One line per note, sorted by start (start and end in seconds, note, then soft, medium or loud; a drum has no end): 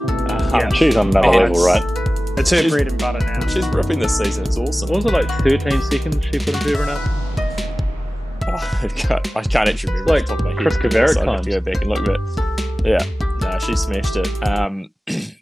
0.00 3.35 C3 medium
0.00 3.37 E3 medium
0.00 0.70 G4 medium
0.00 0.39 C5 medium
0.08 0.30 A1 loud
0.08 3.38 A3 medium
0.08 1.74 A4 medium
0.08 kick loud
0.08 closed hi-hat medium
0.13 3.35 B2 medium
0.19 closed hi-hat medium
0.29 0.39 G1 loud
0.29 2.90 E4 medium
0.29 closed hi-hat medium
0.39 0.69 C2 loud
0.39 kick medium
0.39 closed hi-hat soft
0.50 closed hi-hat medium
0.60 closed hi-hat medium
0.71 1.11 A1 loud
0.71 3.06 G4 medium
0.71 kick loud
0.71 closed hi-hat medium
0.91 finger snap medium
0.91 snare loud
0.91 closed hi-hat medium
1.02 closed hi-hat medium
1.12 1.72 A1 loud
1.12 kick loud
1.12 closed hi-hat medium
1.23 closed hi-hat medium
1.33 closed hi-hat medium
1.54 closed hi-hat medium
1.61 closed hi-hat medium
1.68 closed hi-hat medium
1.75 2.05 A1 loud
1.75 3.94 A4 medium
1.75 kick loud
1.75 closed hi-hat medium
1.82 closed hi-hat medium
1.89 closed hi-hat medium
1.96 2.43 B4 medium
1.96 closed hi-hat medium
2.06 2.36 G1 loud
2.06 kick medium
2.06 closed hi-hat soft
2.16 closed hi-hat medium
2.27 closed hi-hat medium
2.37 2.57 C2 loud
2.37 3.26 C5 medium
2.37 kick medium
2.37 open hi-hat medium
2.58 finger snap medium
2.58 snare loud
2.58 closed hi-hat medium
2.69 closed hi-hat medium
2.79 3.19 A1 loud
2.79 kick loud
2.79 closed hi-hat medium
2.89 closed hi-hat medium
2.99 finger snap medium
2.99 snare medium
2.99 closed hi-hat medium
3.20 3.41 A1 loud
3.20 3.41 B4 medium
3.20 kick loud
3.20 closed hi-hat medium
3.28 closed hi-hat soft
3.35 6.68 B2 medium
3.35 closed hi-hat medium
3.41 3.71 B1 loud
3.41 6.71 D#3 medium
3.41 5.08 B4 loud
3.41 kick loud
3.41 closed hi-hat medium
3.46 6.73 D#4 medium
3.46 closed hi-hat medium
3.55 closed hi-hat medium
3.62 5.29 F#4 medium
3.62 closed hi-hat medium
3.73 4.03 F#2 loud
3.73 kick medium
3.73 closed hi-hat soft
3.83 closed hi-hat medium
3.93 closed hi-hat medium
4.04 4.44 B1 loud
4.04 6.23 A4 medium
4.04 kick medium
4.04 closed hi-hat medium
4.24 finger snap medium
4.24 snare loud
4.24 closed hi-hat medium
4.35 closed hi-hat medium
4.46 5.06 B1 loud
4.46 kick loud
4.46 closed hi-hat medium
4.56 closed hi-hat medium
4.66 closed hi-hat medium
4.87 closed hi-hat medium
4.94 closed hi-hat medium
5.01 closed hi-hat soft
5.08 5.38 B1 loud
5.08 6.95 B4 medium
5.08 kick loud
5.08 closed hi-hat medium
5.15 closed hi-hat medium
5.22 closed hi-hat medium
5.29 5.77 F#4 medium
5.29 closed hi-hat medium
5.39 5.62 F#2 loud
5.39 kick loud
5.39 closed hi-hat soft
5.50 closed hi-hat medium
5.60 5.70 D#2 loud
5.60 closed hi-hat medium
5.71 6.11 B1 loud
5.71 6.60 G4 medium
5.71 kick medium
5.71 open hi-hat medium
5.91 finger snap medium
5.91 snare loud
5.91 closed hi-hat medium
6.02 closed hi-hat medium
6.12 6.45 B1 loud
6.12 kick loud
6.12 closed hi-hat medium
6.23 closed hi-hat medium
6.33 snare medium
6.33 closed hi-hat medium
6.40 6.61 F#2 loud
6.40 snare medium
6.47 snare medium
6.54 8.98 F#4 medium
6.54 snare medium
6.54 closed hi-hat medium
6.59 6.74 B1 loud
6.59 snare loud
6.64 snare loud
6.64 closed hi-hat medium
6.75 6.97 E1 loud
6.75 7.43 E5 medium
6.75 kick loud
6.75 crash loud
6.75 downlifter medium
6.95 7.05 D#1 loud
6.95 8.62 B4 medium
7.06 7.36 G1 loud
7.06 kick medium
7.37 7.77 E1 loud
7.37 8.47 D#5 medium
7.37 kick medium
7.58 finger snap medium
7.58 snare loud
7.79 8.39 E1 loud
7.79 kick loud
8.41 8.71 E1 loud
8.41 10.14 E5 medium
8.41 kick loud
8.62 9.10 B4 medium
8.73 9.03 D#1 loud
8.73 kick loud
9.04 9.24 G1 loud
9.04 9.93 C5 medium
9.04 kick medium
9.24 finger snap medium
9.24 snare loud
9.46 9.86 E1 loud
9.46 kick loud
9.66 finger snap medium
9.66 snare loud
9.87 10.07 E1 loud
9.87 10.14 B4 medium
9.87 kick loud
10.08 10.38 C2 loud
10.08 10.76 C5 loud
10.08 kick loud
10.29 11.95 G4 medium
10.39 10.69 G2 loud
10.39 kick medium
10.70 11.11 C2 loud
10.70 11.81 B4 medium
10.70 kick medium
10.91 finger snap medium
10.91 snare loud
11.12 11.72 C2 loud
11.12 kick loud
11.75 12.05 C2 loud
11.75 13.73 C5 medium
11.75 kick loud
11.95 13.20 G4 medium
12.06 12.28 G2 loud
12.06 kick medium
12.27 12.37 E2 loud
12.37 12.77 C2 loud
12.37 13.41 A4 medium
12.37 kick medium
12.58 finger snap medium
12.58 snare loud
12.79 13.01 C2 loud
12.79 kick medium
12.99 13.12 G2 loud
12.99 finger snap medium
12.99 snare medium
13.10 13.20 C2 loud
13.21 13.41 C2 loud
13.21 14.04 G4 medium
13.21 kick loud
13.41 13.64 A1 loud
13.41 14.65 A4 medium
13.41 kick loud
13.41 closed hi-hat medium
13.52 closed hi-hat medium
13.62 13.72 G1 loud
13.62 14.65 E4 medium
13.62 closed hi-hat medium
13.73 14.03 C2 loud
13.73 kick medium
13.73 closed hi-hat medium
13.83 closed hi-hat medium
13.94 closed hi-hat medium
14.04 14.44 A1 loud
14.04 14.65 G4 medium
14.04 kick medium
14.04 closed hi-hat medium
14.25 finger snap medium
14.25 snare loud
14.25 closed hi-hat medium
14.35 closed hi-hat medium
14.46 14.65 A1 loud
14.46 kick loud
14.46 closed hi-hat medium
14.56 closed hi-hat medium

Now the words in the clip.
Um, Yeah. She's on another Oh, level, right? It's her She's- bread and butter now. She's ripping this season. It's awesome. What was it like 13 seconds she put into everyone else? Oh, I, can't, I can't actually remember It's off the top of my head. Chris to be honest. Kavarik I'd have to times. go back and look, but yeah, no, she smashed it. Um,